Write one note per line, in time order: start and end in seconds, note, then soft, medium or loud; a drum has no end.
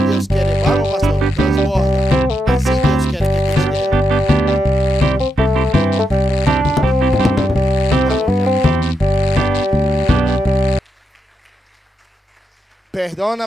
0.00 0.23 G2 medium
0.00 0.19 C4 medium
0.00 0.19 E4 medium
0.00 0.19 G4 medium
0.12 short guiro medium
0.30 0.88 G1 medium
0.30 0.64 G3 medium
0.30 high conga soft
0.30 long guiro medium
0.66 1.27 G3 medium
0.66 0.79 B3 medium
0.66 0.79 D4 medium
0.66 0.79 G4 medium
0.66 high conga medium
0.66 short guiro medium
0.85 short guiro medium
1.02 1.31 G1 medium
1.02 1.09 B3 medium
1.02 1.09 D4 medium
1.02 1.09 E4 medium
1.02 high conga soft
1.02 long guiro medium
1.21 1.27 B3 medium
1.21 1.27 D4 medium
1.21 1.27 G4 medium
1.38 1.68 D2 medium
1.38 1.64 B3 medium
1.38 1.64 D4 medium
1.38 1.64 G4 medium
1.38 high conga medium
1.38 short guiro medium
1.57 1.66 G3 medium
1.57 short guiro medium
1.75 2.33 C2 medium
1.75 2.09 G3 medium
1.75 high conga soft
1.75 long guiro medium
2.11 2.24 C4 medium
2.11 2.31 C4 medium
2.11 2.24 E4 medium
2.11 2.24 G4 medium
2.11 high conga medium
2.11 short guiro medium
2.30 2.48 A3 medium
2.30 short guiro medium
2.47 2.77 C2 medium
2.47 2.56 B3 medium
2.47 2.54 C4 medium
2.47 2.54 E4 medium
2.47 2.54 G4 medium
2.47 high conga soft
2.47 long guiro medium
2.65 2.72 C4 medium
2.65 3.00 C4 medium
2.65 2.72 E4 medium
2.65 2.72 G4 medium
2.83 3.13 D2 medium
2.83 3.09 C4 medium
2.83 3.09 E4 medium
2.83 3.09 G4 medium
2.83 high conga medium
2.83 short guiro medium
3.02 short guiro medium
3.20 3.78 G1 medium
3.20 3.54 G3 medium
3.20 high conga soft
3.20 long guiro medium
3.56 4.44 G3 medium
3.56 3.69 B3 medium
3.56 3.69 D4 medium
3.56 3.69 G4 medium
3.56 high conga medium
3.56 short guiro medium
3.75 short guiro medium
3.92 4.22 G1 loud
3.92 3.99 B3 medium
3.92 3.99 D4 medium
3.92 3.99 G4 medium
3.92 high conga soft
3.92 long guiro medium
4.10 4.17 B3 medium
4.10 4.17 D4 medium
4.10 4.17 G4 medium
4.29 4.58 D2 loud
4.29 4.54 B3 medium
4.29 4.54 D4 medium
4.29 4.55 G4 medium
4.29 high conga medium
4.29 short guiro medium
4.47 4.98 G3 loud
4.47 short guiro medium
4.65 5.23 C2 medium
4.65 high conga soft
4.65 long guiro medium
5.01 5.19 G3 medium
5.01 5.14 C4 medium
5.01 5.14 E4 soft
5.01 5.15 G4 medium
5.01 high conga medium
5.01 short guiro medium
5.20 5.28 C4 medium
5.20 short guiro medium
5.38 5.67 C2 medium
5.38 5.72 A3 medium
5.38 5.44 C4 medium
5.38 5.44 E4 medium
5.38 5.45 G4 medium
5.38 high conga soft
5.38 long guiro medium
5.55 5.62 C4 medium
5.55 5.62 E4 medium
5.55 5.62 G4 medium
5.73 6.03 G2 loud
5.73 5.97 E3 medium
5.73 5.99 C4 medium
5.73 5.99 E4 medium
5.73 6.00 G4 medium
5.73 high conga medium
5.73 short guiro medium
5.92 short guiro medium
5.99 6.04 A3 medium
6.10 6.68 C2 medium
6.10 6.28 G3 medium
6.10 high conga soft
6.10 long guiro medium
6.30 6.46 G3 medium
6.47 6.59 C4 medium
6.47 6.84 D4 loud
6.47 6.60 E4 medium
6.47 6.60 G4 medium
6.47 high conga medium
6.47 short guiro medium
6.65 high conga medium
6.65 short guiro medium
6.77 high conga medium
6.83 7.12 C2 loud
6.83 7.36 C4 medium
6.83 6.89 C4 medium
6.83 6.89 E4 soft
6.83 6.90 G4 medium
6.83 long guiro medium
7.01 7.07 C4 medium
7.01 7.08 E4 medium
7.01 7.08 G4 medium
7.13 low conga medium
7.19 7.48 G2 medium
7.19 7.45 C4 medium
7.19 7.45 E4 soft
7.19 7.45 G4 medium
7.19 short guiro medium
7.25 low conga loud
7.37 7.54 G3 medium
7.37 low conga medium
7.37 short guiro medium
7.49 low conga medium
7.55 8.13 C2 medium
7.55 7.94 G3 medium
7.55 high conga soft
7.55 long guiro medium
7.91 8.17 C4 medium
7.91 8.09 C4 medium
7.91 8.17 E4 medium
7.91 8.17 G4 medium
7.91 high conga medium
7.91 short guiro medium
8.10 8.29 A3 medium
8.10 short guiro medium
8.28 8.57 G2 medium
8.28 8.46 B3 medium
8.28 high conga soft
8.28 long guiro medium
8.46 8.80 C4 medium
8.64 8.93 E2 medium
8.64 8.89 C4 medium
8.64 8.90 E4 medium
8.64 8.90 G4 medium
8.64 high conga medium
8.64 short guiro medium
8.82 short guiro medium
9.00 9.58 G1 loud
9.00 9.34 G3 medium
9.00 high conga soft
9.00 long guiro medium
9.36 10.24 G3 medium
9.36 9.62 B3 medium
9.36 9.62 D4 medium
9.36 9.62 G4 medium
9.36 high conga medium
9.36 short guiro medium
9.55 short guiro medium
9.73 10.02 D2 medium
9.73 high conga soft
9.73 long guiro medium
10.09 10.38 B1 medium
10.09 10.34 B3 medium
10.09 10.35 D4 medium
10.09 10.35 G4 medium
10.09 high conga medium
10.09 low conga medium
10.09 short guiro medium
10.27 10.45 G3 medium
10.27 short guiro medium
10.45 10.79 C2 medium
10.45 10.79 G3 medium
10.45 high conga soft
10.45 long guiro medium